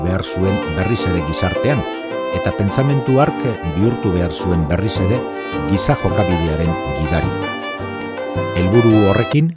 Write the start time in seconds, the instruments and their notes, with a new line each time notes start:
0.05 steel-string acoustic guitar G3 C4 E4 G4
0.14 steel-string acoustic guitar C4 E4 G4
0.24 fiddle A#4, accordion A#4
0.31 steel-string acoustic guitar C4 E4 G4
0.41 steel-string acoustic guitar G2 D3 G3 A#3 D4 G4, fiddle C5, accordion C5
0.62 steel-string acoustic guitar G3 A#3 D4 G4, fiddle A#4, accordion A#4
0.71 steel-string acoustic guitar G3 A#3 D4 G4
0.80 accordion G4, fiddle G4
0.89 steel-string acoustic guitar G3 A#3 D4 G4
0.97 steel-string acoustic guitar G2 D3 G3 A#3 D4 G4, accordion A#4, fiddle A#4
1.18 steel-string acoustic guitar G3 A#3 D4 G4, accordion C5, fiddle C5
1.27 steel-string acoustic guitar G3 A#3 D4 G4
1.36 accordion D5, fiddle D5
1.44 steel-string acoustic guitar G3 A#3 D4 G4
1.54 steel-string acoustic guitar C3 G3 C4 E4 G4, accordion C5, fiddle C5
1.70 fiddle G4
1.75 steel-string acoustic guitar G3 C4 E4 G4, fiddle A4, accordion A4
1.84 steel-string acoustic guitar C4 E4 G4
1.93 fiddle A#4, accordion A#4
2.01 steel-string acoustic guitar C4 E4 G4
2.10 steel-string acoustic guitar C3 G3 C4 E4 G4, accordion C5, fiddle C5
2.31 steel-string acoustic guitar G3 C4 E4 G4
2.40 steel-string acoustic guitar C4 E4 G4
2.50 accordion A#4, fiddle A#4
2.58 steel-string acoustic guitar C4 E4 G4
2.67 steel-string acoustic guitar G2 D3 G3 A#3 D4 G4, accordion C5, fiddle C5
2.88 steel-string acoustic guitar G3 A#3 D4 G4, fiddle A#4, accordion A#4
2.96 steel-string acoustic guitar G3 A#3 D4 G4
3.07 accordion G4, fiddle G4
3.15 steel-string acoustic guitar G3 A#3 D4 G4
3.24 steel-string acoustic guitar G2 D3 G3 A#3 D4 G4, fiddle A#4, accordion A#4
3.45 steel-string acoustic guitar G3 A#3 D4 G4
3.54 steel-string acoustic guitar G3 A#3 D4 G4, fiddle G4, accordion G4
3.63 fiddle A4, accordion A4
3.72 steel-string acoustic guitar G3 A#3 D4 G4
3.80 steel-string acoustic guitar G2 D3 G3 A#3 D4 G4, fiddle A#4, accordion A#4
4.01 steel-string acoustic guitar G3 A#3 D4 G4
4.11 steel-string acoustic guitar G3 A#3 D4 G4
4.29 steel-string acoustic guitar G3 A#3 D4 G4
4.38 steel-string acoustic guitar G2 D3 G3 A#3 D4 G4
4.59 steel-string acoustic guitar G3 A#3 D4 G4
4.68 steel-string acoustic guitar G3 A#3 D4 G4
4.77 fiddle A#4, accordion A#4
4.85 steel-string acoustic guitar G3 A#3 D4 G4
4.94 steel-string acoustic guitar G2 D3 G3 A#3 D4 G4, fiddle C5, accordion C5, bodhran
5.16 steel-string acoustic guitar G3 A#3 D4 G4, accordion A#4, fiddle A#4
5.24 steel-string acoustic guitar G3 A#3 D4 G4
5.35 fiddle G4
5.42 steel-string acoustic guitar G3 A#3 D4 G4
5.52 steel-string acoustic guitar G2 D3 G3 A#3 D4 G4, fiddle A#4, accordion A#4, bodhran
5.73 steel-string acoustic guitar G3 A#3 D4 G4, fiddle C5, accordion C5, bodhran
5.82 steel-string acoustic guitar G3 A#3 D4 G4
5.91 fiddle D5, bodhran
6.00 steel-string acoustic guitar G3 A#3 D4 G4
6.05 steel-string acoustic guitar C3, fiddle C5, accordion C5 D5
6.09 steel-string acoustic guitar G3 C4 E4 G4, bodhran
6.29 steel-string acoustic guitar G3 C4 E4 G4, accordion A4, fiddle A4, bodhran
6.39 steel-string acoustic guitar C4 E4 G4
6.47 accordion A#4, fiddle A#4
6.56 steel-string acoustic guitar C4 E4 G4
6.65 steel-string acoustic guitar C3 G3 C4 E4 G4, fiddle C5, accordion C5, bodhran
6.86 steel-string acoustic guitar G3 C4 E4 G4, bodhran
6.95 steel-string acoustic guitar C4 E4 G4
7.04 fiddle G4, accordion G4, bodhran
7.13 steel-string acoustic guitar C4 E4 G4
7.21 steel-string acoustic guitar G2 D3 G3 A#3 D4 G4, fiddle A#4, accordion A#4, bodhran
7.42 steel-string acoustic guitar G3 A#3 D4, fiddle D5, accordion D5, bodhran
7.47 steel-string acoustic guitar G4
7.52 steel-string acoustic guitar G3 A#3 D4 G4
7.60 fiddle D5, accordion D5
7.70 steel-string acoustic guitar G3 A#3 D4 G4
7.78 steel-string acoustic guitar G2 D3 G3 A#3 D4 G4, accordion A#4, fiddle A#4, bodhran
7.99 steel-string acoustic guitar G3 A#3 D4 G4, bodhran
8.08 steel-string acoustic guitar G3 A#3 D4 G4
8.17 accordion C5, fiddle C5, bodhran
8.26 steel-string acoustic guitar G3 A#3 D4 G4
8.35 steel-string acoustic guitar C3 G3 C4 E4 G4, fiddle C5, accordion C5, bodhran
8.56 steel-string acoustic guitar G3 C4 E4 G4, bodhran
8.64 steel-string acoustic guitar C4 E4 G4
8.73 fiddle D5, bodhran
8.82 steel-string acoustic guitar C4 E4 G4
8.92 steel-string acoustic guitar C3 G3 C4 E4 G4, fiddle E5, accordion E5, bodhran
9.12 steel-string acoustic guitar G3 C4 E4 G4, bodhran
9.21 steel-string acoustic guitar C4 E4 G4